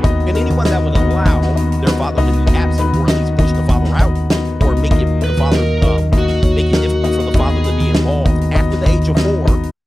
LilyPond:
<<
  \new Staff \with { instrumentName = "Lead electric guitar" } { \time 4/4 \key dis \phrygian \tempo 4 = 99 r1 | r1 | r8 b'8 ais'8 ais'8 fis'2 | gis'4 r2. | }
  \new Staff \with { instrumentName = "Grand piano" } { \time 4/4 \key dis \phrygian <b dis' fis' dis''>8 <b dis' fis' ais'>8 <b dis' fis' dis''>8 <b dis' fis' dis''>8 <b dis' fis' dis''>8 <b dis' fis' dis''>8 <b dis' fis' b'>8 <b dis' fis' dis''>8 | <b dis' fis' dis''>8 <b dis' fis' b'>8 <b dis' fis' dis''>8 <b dis' fis' dis''>8 <b dis' fis' fis''>8 <b dis' fis' dis''>8 <b dis' fis' dis''>8 <b dis' fis' dis''>8 | <ais dis' fis' dis''>8 <ais dis' fis' dis''>8 <ais dis' fis' dis''>8 <ais dis' fis' dis''>8 <ais dis' fis' dis''>8 <ais dis' fis' cis''>8 <ais dis' fis' ais'>8 <ais dis' fis' dis''>8 | <b dis' fis' dis''>8 <b dis' fis' gis'>8 <b dis' fis' dis''>8 <b dis' fis' dis''>8 <b dis' fis' dis''>8 <b dis' fis' dis''>8 <b dis' fis' dis''>8 <b dis' fis' dis''>8 | }
  \new Staff \with { instrumentName = "Grand piano" } { \clef bass \time 4/4 \key dis \phrygian dis4. r2 r8 | dis4. r2 r8 | ais,4. r2 r8 | dis4. r2 r8 | }
  \new Staff \with { instrumentName = "String section" } { \time 4/4 \key dis \phrygian <dis b fis'>1~ | <dis b fis'>1 | r1 | r1 | }
  \new Staff \with { instrumentName = "Picked electric bass" } { \clef bass \time 4/4 \key dis \phrygian dis,8. dis,8. dis,8 dis,4. cis,8 | dis,8. dis,8. dis,8 dis,4. cis,8 | dis,8. dis,8. dis,4 dis,4. | dis,8. dis,8. dis,4 dis,4. | }
  \new DrumStaff \with { instrumentName = "Drums" } \drummode { \time 4/4 <hh bd>16 hh16 hh16 hh16 <hh sn>8 <hh bd>16 hh16 <hh bd>16 sn16 hh16 hh16 <hh sn>16 hh16 hho16 hh16 | <hh bd>8 hh16 hh16 <hh sn>8 <hh bd>16 hh16 <hh bd>16 sn16 <hh bd>16 hh16 <hh sn>16 hh16 <hh bd>16 hh16 | <hh bd>16 hh16 hh16 hh16 sn8 <hh bd>16 hh16 <hh bd>16 <hh sn>16 <hh bd>16 hh16 sn8 hh16 hh16 | <hh bd>16 hh16 hh16 hh16 sn16 hh16 <hh bd>16 hh16 <hh bd>16 <hh sn>16 <hh bd>16 hh16 sn8 <hh bd>16 hh16 | }
>>